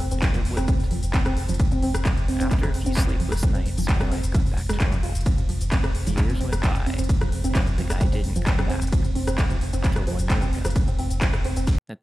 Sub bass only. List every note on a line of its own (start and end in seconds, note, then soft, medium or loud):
0.00 0.11 F1 loud
0.11 0.22 F1 medium
0.34 0.44 F1 medium
0.45 0.57 F1 loud
0.57 0.68 F1 medium
0.80 0.90 F1 medium
0.91 1.02 F1 loud
1.03 1.14 F1 medium
1.26 1.36 F1 medium
1.37 1.48 F1 loud
1.49 1.59 F1 medium
1.72 1.82 F1 medium
1.83 1.94 F1 loud
1.95 2.05 F1 medium
2.18 2.28 F1 medium
2.28 2.40 F1 loud
2.40 2.51 F1 medium
2.63 2.74 F1 medium
2.74 2.86 F1 loud
2.86 2.97 F1 medium
3.09 3.19 F1 medium
3.20 3.31 F1 loud
3.32 3.43 F1 medium
3.55 3.65 F1 medium
3.66 3.77 F1 loud
3.78 3.88 F1 medium
4.01 4.11 F1 medium
4.12 4.23 F1 loud
4.24 4.34 F1 medium
4.47 4.57 F1 medium
4.57 4.69 F1 loud
4.69 4.80 F1 medium
4.92 5.03 F1 medium
5.03 5.15 F1 loud
5.15 5.26 F1 medium
5.38 5.48 F1 medium
5.49 5.60 F1 loud
5.61 5.72 F1 medium
5.84 5.94 F1 medium
5.95 6.06 F1 loud
6.07 6.17 F1 medium
6.30 6.40 F1 medium
6.40 6.52 F1 loud
6.53 6.63 F1 medium
6.75 6.86 F1 medium
6.86 6.98 F1 loud
6.98 7.09 F1 medium
7.21 7.32 F1 medium
7.32 7.44 F1 loud
7.44 7.55 F1 medium
7.67 7.77 F1 medium
7.78 7.89 F1 loud
7.90 8.01 F1 medium
8.13 8.23 F1 medium
8.24 8.35 F1 loud
8.36 8.46 F1 medium
8.59 8.69 F1 medium
8.69 8.81 F1 loud
8.82 8.92 F1 medium
9.04 9.15 F1 medium
9.15 9.27 F1 loud
9.27 9.38 F1 medium
9.50 9.61 F1 medium
9.61 9.73 F1 loud
9.73 9.84 F1 medium
9.96 10.06 F1 medium
10.07 10.18 F1 loud
10.19 10.30 F1 medium
10.42 10.52 F1 medium
10.53 10.64 F1 loud
10.65 10.75 F1 medium
10.88 10.98 F1 medium
10.99 11.10 F1 loud
11.11 11.21 F1 medium
11.34 11.44 F1 medium
11.44 11.56 F1 loud
11.56 11.67 F1 medium